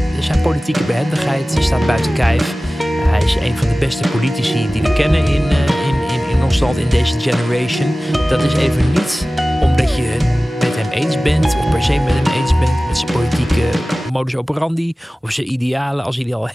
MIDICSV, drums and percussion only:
0, 0, Header, 1, 3, 480
1, 0, Start_track
1, 0, Key_signature, -6, "minor"
1, 0, Tempo, 821918
1, 917, Time_signature, 4, 2, 24, 8
1, 8232, End_track
2, 0, Start_track
2, 0, Title_t, "Darbuka"
2, 436, Note_on_c, 9, 63, 83
2, 494, Note_off_c, 9, 63, 0
2, 1395, Note_on_c, 9, 63, 81
2, 1454, Note_off_c, 9, 63, 0
2, 2116, Note_on_c, 9, 64, 75
2, 2174, Note_off_c, 9, 64, 0
2, 2357, Note_on_c, 9, 63, 78
2, 2415, Note_off_c, 9, 63, 0
2, 2973, Note_on_c, 9, 64, 74
2, 3031, Note_off_c, 9, 64, 0
2, 3313, Note_on_c, 9, 63, 75
2, 3372, Note_off_c, 9, 63, 0
2, 4278, Note_on_c, 9, 63, 79
2, 4337, Note_off_c, 9, 63, 0
2, 5235, Note_on_c, 9, 63, 83
2, 5293, Note_off_c, 9, 63, 0
2, 5959, Note_on_c, 9, 64, 83
2, 6017, Note_off_c, 9, 64, 0
2, 6197, Note_on_c, 9, 63, 69
2, 6255, Note_off_c, 9, 63, 0
2, 6816, Note_on_c, 9, 64, 76
2, 6875, Note_off_c, 9, 64, 0
2, 7162, Note_on_c, 9, 63, 72
2, 7221, Note_off_c, 9, 63, 0
2, 8114, Note_on_c, 9, 63, 77
2, 8172, Note_off_c, 9, 63, 0
2, 8232, End_track
3, 0, Start_track
3, 0, Title_t, "Drums"
3, 196, Note_on_c, 9, 51, 64
3, 254, Note_off_c, 9, 51, 0
3, 438, Note_on_c, 9, 51, 94
3, 446, Note_on_c, 9, 38, 110
3, 496, Note_off_c, 9, 51, 0
3, 505, Note_off_c, 9, 38, 0
3, 675, Note_on_c, 9, 51, 63
3, 733, Note_off_c, 9, 51, 0
3, 914, Note_on_c, 9, 51, 85
3, 916, Note_on_c, 9, 36, 112
3, 972, Note_off_c, 9, 51, 0
3, 974, Note_off_c, 9, 36, 0
3, 1063, Note_on_c, 9, 38, 59
3, 1121, Note_off_c, 9, 38, 0
3, 1157, Note_on_c, 9, 51, 69
3, 1165, Note_on_c, 9, 38, 43
3, 1215, Note_off_c, 9, 51, 0
3, 1224, Note_off_c, 9, 38, 0
3, 1303, Note_on_c, 9, 38, 48
3, 1361, Note_off_c, 9, 38, 0
3, 1399, Note_on_c, 9, 51, 91
3, 1407, Note_on_c, 9, 38, 116
3, 1457, Note_off_c, 9, 51, 0
3, 1466, Note_off_c, 9, 38, 0
3, 1641, Note_on_c, 9, 51, 66
3, 1700, Note_off_c, 9, 51, 0
3, 1876, Note_on_c, 9, 36, 105
3, 1876, Note_on_c, 9, 51, 94
3, 1934, Note_off_c, 9, 51, 0
3, 1935, Note_off_c, 9, 36, 0
3, 2117, Note_on_c, 9, 51, 65
3, 2175, Note_off_c, 9, 51, 0
3, 2356, Note_on_c, 9, 51, 86
3, 2365, Note_on_c, 9, 38, 115
3, 2414, Note_off_c, 9, 51, 0
3, 2423, Note_off_c, 9, 38, 0
3, 2495, Note_on_c, 9, 51, 45
3, 2553, Note_off_c, 9, 51, 0
3, 2597, Note_on_c, 9, 51, 65
3, 2655, Note_off_c, 9, 51, 0
3, 2836, Note_on_c, 9, 36, 122
3, 2838, Note_on_c, 9, 51, 92
3, 2895, Note_off_c, 9, 36, 0
3, 2897, Note_off_c, 9, 51, 0
3, 3075, Note_on_c, 9, 51, 69
3, 3076, Note_on_c, 9, 36, 97
3, 3133, Note_off_c, 9, 51, 0
3, 3135, Note_off_c, 9, 36, 0
3, 3221, Note_on_c, 9, 38, 55
3, 3280, Note_off_c, 9, 38, 0
3, 3317, Note_on_c, 9, 51, 82
3, 3326, Note_on_c, 9, 38, 122
3, 3375, Note_off_c, 9, 51, 0
3, 3384, Note_off_c, 9, 38, 0
3, 3558, Note_on_c, 9, 51, 69
3, 3616, Note_off_c, 9, 51, 0
3, 3797, Note_on_c, 9, 36, 115
3, 3798, Note_on_c, 9, 51, 87
3, 3855, Note_off_c, 9, 36, 0
3, 3857, Note_off_c, 9, 51, 0
3, 4036, Note_on_c, 9, 51, 68
3, 4094, Note_off_c, 9, 51, 0
3, 4275, Note_on_c, 9, 51, 86
3, 4284, Note_on_c, 9, 38, 113
3, 4334, Note_off_c, 9, 51, 0
3, 4343, Note_off_c, 9, 38, 0
3, 4518, Note_on_c, 9, 51, 67
3, 4576, Note_off_c, 9, 51, 0
3, 4756, Note_on_c, 9, 51, 91
3, 4757, Note_on_c, 9, 36, 116
3, 4815, Note_off_c, 9, 36, 0
3, 4815, Note_off_c, 9, 51, 0
3, 4903, Note_on_c, 9, 38, 58
3, 4961, Note_off_c, 9, 38, 0
3, 4995, Note_on_c, 9, 51, 74
3, 5004, Note_on_c, 9, 38, 42
3, 5053, Note_off_c, 9, 51, 0
3, 5062, Note_off_c, 9, 38, 0
3, 5141, Note_on_c, 9, 38, 48
3, 5199, Note_off_c, 9, 38, 0
3, 5234, Note_on_c, 9, 51, 92
3, 5243, Note_on_c, 9, 38, 117
3, 5292, Note_off_c, 9, 51, 0
3, 5301, Note_off_c, 9, 38, 0
3, 5475, Note_on_c, 9, 51, 63
3, 5533, Note_off_c, 9, 51, 0
3, 5714, Note_on_c, 9, 51, 90
3, 5716, Note_on_c, 9, 36, 114
3, 5772, Note_off_c, 9, 51, 0
3, 5775, Note_off_c, 9, 36, 0
3, 5959, Note_on_c, 9, 51, 64
3, 6017, Note_off_c, 9, 51, 0
3, 6197, Note_on_c, 9, 51, 93
3, 6206, Note_on_c, 9, 38, 120
3, 6256, Note_off_c, 9, 51, 0
3, 6265, Note_off_c, 9, 38, 0
3, 6334, Note_on_c, 9, 51, 41
3, 6392, Note_off_c, 9, 51, 0
3, 6436, Note_on_c, 9, 51, 65
3, 6495, Note_off_c, 9, 51, 0
3, 6676, Note_on_c, 9, 51, 87
3, 6677, Note_on_c, 9, 36, 112
3, 6734, Note_off_c, 9, 51, 0
3, 6735, Note_off_c, 9, 36, 0
3, 6918, Note_on_c, 9, 36, 102
3, 6918, Note_on_c, 9, 51, 77
3, 6976, Note_off_c, 9, 36, 0
3, 6977, Note_off_c, 9, 51, 0
3, 7064, Note_on_c, 9, 38, 58
3, 7123, Note_off_c, 9, 38, 0
3, 7156, Note_on_c, 9, 51, 88
3, 7165, Note_on_c, 9, 38, 116
3, 7214, Note_off_c, 9, 51, 0
3, 7223, Note_off_c, 9, 38, 0
3, 7396, Note_on_c, 9, 51, 66
3, 7455, Note_off_c, 9, 51, 0
3, 7637, Note_on_c, 9, 51, 74
3, 7646, Note_on_c, 9, 38, 100
3, 7696, Note_off_c, 9, 51, 0
3, 7705, Note_off_c, 9, 38, 0
3, 7776, Note_on_c, 9, 51, 77
3, 7785, Note_on_c, 9, 38, 104
3, 7834, Note_off_c, 9, 51, 0
3, 7843, Note_off_c, 9, 38, 0
3, 7881, Note_on_c, 9, 51, 79
3, 7890, Note_on_c, 9, 38, 102
3, 7940, Note_off_c, 9, 51, 0
3, 7949, Note_off_c, 9, 38, 0
3, 8018, Note_on_c, 9, 51, 78
3, 8027, Note_on_c, 9, 38, 106
3, 8077, Note_off_c, 9, 51, 0
3, 8085, Note_off_c, 9, 38, 0
3, 8120, Note_on_c, 9, 51, 78
3, 8129, Note_on_c, 9, 38, 105
3, 8179, Note_off_c, 9, 51, 0
3, 8187, Note_off_c, 9, 38, 0
3, 8232, End_track
0, 0, End_of_file